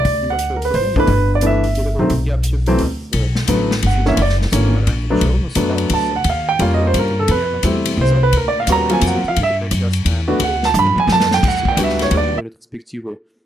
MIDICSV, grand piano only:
0, 0, Header, 1, 2, 480
1, 0, Start_track
1, 0, Tempo, 345026
1, 65, Time_signature, 3, 2, 24, 8
1, 17266, End_track
2, 0, Start_track
2, 0, Title_t, "Grand piano"
2, 0, Program_c, 0, 0
2, 0, Note_on_c, 0, 74, 93
2, 417, Note_off_c, 0, 74, 0
2, 421, Note_on_c, 0, 78, 88
2, 775, Note_off_c, 0, 78, 0
2, 787, Note_on_c, 0, 70, 52
2, 862, Note_off_c, 0, 70, 0
2, 903, Note_on_c, 0, 71, 76
2, 1036, Note_on_c, 0, 72, 79
2, 1038, Note_off_c, 0, 71, 0
2, 1341, Note_on_c, 0, 52, 65
2, 1347, Note_on_c, 0, 59, 58
2, 1350, Note_on_c, 0, 62, 70
2, 1352, Note_on_c, 0, 57, 60
2, 1353, Note_off_c, 0, 72, 0
2, 1385, Note_on_c, 0, 71, 92
2, 1490, Note_off_c, 0, 52, 0
2, 1493, Note_off_c, 0, 59, 0
2, 1494, Note_off_c, 0, 62, 0
2, 1496, Note_off_c, 0, 57, 0
2, 1810, Note_off_c, 0, 71, 0
2, 1882, Note_on_c, 0, 74, 71
2, 1976, Note_on_c, 0, 52, 57
2, 1980, Note_on_c, 0, 57, 51
2, 1983, Note_on_c, 0, 59, 53
2, 1989, Note_on_c, 0, 62, 64
2, 2021, Note_off_c, 0, 74, 0
2, 2035, Note_on_c, 0, 76, 81
2, 2262, Note_off_c, 0, 52, 0
2, 2264, Note_off_c, 0, 57, 0
2, 2266, Note_off_c, 0, 59, 0
2, 2269, Note_off_c, 0, 62, 0
2, 2767, Note_on_c, 0, 51, 62
2, 2769, Note_on_c, 0, 54, 57
2, 2776, Note_on_c, 0, 60, 64
2, 2777, Note_on_c, 0, 57, 55
2, 2914, Note_off_c, 0, 76, 0
2, 2923, Note_off_c, 0, 51, 0
2, 2924, Note_off_c, 0, 54, 0
2, 2928, Note_off_c, 0, 57, 0
2, 2928, Note_off_c, 0, 60, 0
2, 3719, Note_on_c, 0, 54, 61
2, 3723, Note_on_c, 0, 52, 71
2, 3723, Note_on_c, 0, 57, 67
2, 3729, Note_on_c, 0, 60, 77
2, 3879, Note_off_c, 0, 54, 0
2, 3881, Note_off_c, 0, 52, 0
2, 3881, Note_off_c, 0, 57, 0
2, 3884, Note_off_c, 0, 60, 0
2, 4845, Note_on_c, 0, 54, 52
2, 4847, Note_on_c, 0, 57, 53
2, 4848, Note_on_c, 0, 50, 57
2, 4856, Note_on_c, 0, 59, 69
2, 5137, Note_off_c, 0, 54, 0
2, 5138, Note_off_c, 0, 57, 0
2, 5139, Note_off_c, 0, 50, 0
2, 5143, Note_off_c, 0, 59, 0
2, 5378, Note_on_c, 0, 78, 77
2, 5645, Note_on_c, 0, 50, 64
2, 5645, Note_on_c, 0, 58, 58
2, 5651, Note_on_c, 0, 52, 58
2, 5651, Note_on_c, 0, 61, 69
2, 5666, Note_off_c, 0, 78, 0
2, 5679, Note_on_c, 0, 76, 80
2, 5802, Note_off_c, 0, 50, 0
2, 5803, Note_off_c, 0, 58, 0
2, 5805, Note_off_c, 0, 52, 0
2, 5806, Note_off_c, 0, 61, 0
2, 5831, Note_off_c, 0, 76, 0
2, 5867, Note_on_c, 0, 74, 77
2, 6043, Note_off_c, 0, 74, 0
2, 6288, Note_on_c, 0, 50, 54
2, 6291, Note_on_c, 0, 52, 49
2, 6295, Note_on_c, 0, 58, 48
2, 6299, Note_on_c, 0, 61, 61
2, 6579, Note_off_c, 0, 50, 0
2, 6581, Note_off_c, 0, 52, 0
2, 6583, Note_off_c, 0, 58, 0
2, 6585, Note_off_c, 0, 61, 0
2, 7099, Note_on_c, 0, 59, 64
2, 7105, Note_on_c, 0, 57, 62
2, 7106, Note_on_c, 0, 54, 65
2, 7113, Note_on_c, 0, 62, 73
2, 7250, Note_off_c, 0, 59, 0
2, 7253, Note_off_c, 0, 54, 0
2, 7253, Note_off_c, 0, 57, 0
2, 7257, Note_off_c, 0, 62, 0
2, 7735, Note_on_c, 0, 54, 57
2, 7739, Note_on_c, 0, 57, 53
2, 7739, Note_on_c, 0, 59, 48
2, 7747, Note_on_c, 0, 62, 62
2, 8259, Note_on_c, 0, 81, 81
2, 8472, Note_off_c, 0, 54, 0
2, 8474, Note_off_c, 0, 57, 0
2, 8474, Note_off_c, 0, 59, 0
2, 8478, Note_off_c, 0, 62, 0
2, 8548, Note_off_c, 0, 81, 0
2, 8570, Note_on_c, 0, 78, 78
2, 8718, Note_off_c, 0, 78, 0
2, 8759, Note_on_c, 0, 77, 75
2, 9024, Note_on_c, 0, 79, 93
2, 9038, Note_off_c, 0, 77, 0
2, 9178, Note_on_c, 0, 55, 55
2, 9180, Note_on_c, 0, 58, 54
2, 9184, Note_off_c, 0, 79, 0
2, 9184, Note_on_c, 0, 61, 55
2, 9184, Note_on_c, 0, 65, 65
2, 9209, Note_on_c, 0, 77, 72
2, 9354, Note_off_c, 0, 77, 0
2, 9377, Note_on_c, 0, 75, 66
2, 9518, Note_off_c, 0, 75, 0
2, 9560, Note_on_c, 0, 72, 72
2, 9690, Note_off_c, 0, 72, 0
2, 9727, Note_on_c, 0, 70, 72
2, 9914, Note_off_c, 0, 55, 0
2, 9915, Note_off_c, 0, 58, 0
2, 9917, Note_off_c, 0, 61, 0
2, 9917, Note_off_c, 0, 65, 0
2, 10002, Note_off_c, 0, 70, 0
2, 10008, Note_on_c, 0, 69, 78
2, 10157, Note_off_c, 0, 69, 0
2, 10171, Note_on_c, 0, 71, 74
2, 10607, Note_off_c, 0, 71, 0
2, 10632, Note_on_c, 0, 57, 45
2, 10633, Note_on_c, 0, 55, 52
2, 10634, Note_on_c, 0, 60, 45
2, 10645, Note_on_c, 0, 64, 56
2, 11146, Note_on_c, 0, 72, 80
2, 11361, Note_off_c, 0, 57, 0
2, 11362, Note_off_c, 0, 55, 0
2, 11362, Note_off_c, 0, 60, 0
2, 11368, Note_off_c, 0, 64, 0
2, 11432, Note_off_c, 0, 72, 0
2, 11451, Note_on_c, 0, 71, 82
2, 11599, Note_off_c, 0, 71, 0
2, 11645, Note_on_c, 0, 70, 68
2, 11773, Note_off_c, 0, 70, 0
2, 11798, Note_on_c, 0, 74, 78
2, 11930, Note_off_c, 0, 74, 0
2, 11962, Note_on_c, 0, 77, 79
2, 12090, Note_on_c, 0, 66, 62
2, 12092, Note_off_c, 0, 77, 0
2, 12093, Note_on_c, 0, 55, 53
2, 12093, Note_on_c, 0, 59, 53
2, 12095, Note_on_c, 0, 61, 48
2, 12135, Note_on_c, 0, 82, 102
2, 12362, Note_off_c, 0, 66, 0
2, 12363, Note_off_c, 0, 55, 0
2, 12363, Note_off_c, 0, 59, 0
2, 12364, Note_off_c, 0, 61, 0
2, 12377, Note_on_c, 0, 54, 60
2, 12378, Note_on_c, 0, 58, 54
2, 12385, Note_on_c, 0, 60, 51
2, 12386, Note_on_c, 0, 65, 64
2, 12407, Note_off_c, 0, 82, 0
2, 12427, Note_on_c, 0, 80, 85
2, 12568, Note_off_c, 0, 80, 0
2, 12624, Note_on_c, 0, 78, 74
2, 12797, Note_off_c, 0, 54, 0
2, 12798, Note_off_c, 0, 58, 0
2, 12801, Note_off_c, 0, 60, 0
2, 12802, Note_off_c, 0, 65, 0
2, 12892, Note_off_c, 0, 78, 0
2, 12913, Note_on_c, 0, 77, 86
2, 13050, Note_off_c, 0, 77, 0
2, 13122, Note_on_c, 0, 76, 96
2, 13282, Note_off_c, 0, 76, 0
2, 14296, Note_on_c, 0, 57, 63
2, 14298, Note_on_c, 0, 66, 72
2, 14299, Note_on_c, 0, 59, 54
2, 14300, Note_on_c, 0, 62, 57
2, 14449, Note_off_c, 0, 57, 0
2, 14451, Note_off_c, 0, 59, 0
2, 14451, Note_off_c, 0, 66, 0
2, 14452, Note_off_c, 0, 62, 0
2, 14525, Note_on_c, 0, 78, 87
2, 14802, Note_off_c, 0, 78, 0
2, 14820, Note_on_c, 0, 81, 93
2, 14964, Note_off_c, 0, 81, 0
2, 15009, Note_on_c, 0, 83, 105
2, 15284, Note_off_c, 0, 83, 0
2, 15298, Note_on_c, 0, 80, 94
2, 15443, Note_off_c, 0, 80, 0
2, 15477, Note_on_c, 0, 81, 106
2, 15758, Note_off_c, 0, 81, 0
2, 15777, Note_on_c, 0, 79, 89
2, 15922, Note_off_c, 0, 79, 0
2, 15968, Note_on_c, 0, 78, 89
2, 16244, Note_off_c, 0, 78, 0
2, 16255, Note_on_c, 0, 79, 82
2, 16386, Note_on_c, 0, 55, 50
2, 16389, Note_on_c, 0, 59, 44
2, 16389, Note_on_c, 0, 62, 48
2, 16396, Note_on_c, 0, 66, 55
2, 16401, Note_off_c, 0, 79, 0
2, 16464, Note_on_c, 0, 76, 69
2, 16728, Note_on_c, 0, 73, 77
2, 16732, Note_off_c, 0, 76, 0
2, 16878, Note_off_c, 0, 73, 0
2, 16935, Note_on_c, 0, 74, 81
2, 17118, Note_off_c, 0, 55, 0
2, 17120, Note_off_c, 0, 59, 0
2, 17120, Note_off_c, 0, 62, 0
2, 17123, Note_off_c, 0, 66, 0
2, 17207, Note_off_c, 0, 74, 0
2, 17219, Note_on_c, 0, 76, 80
2, 17266, Note_off_c, 0, 76, 0
2, 17266, End_track
0, 0, End_of_file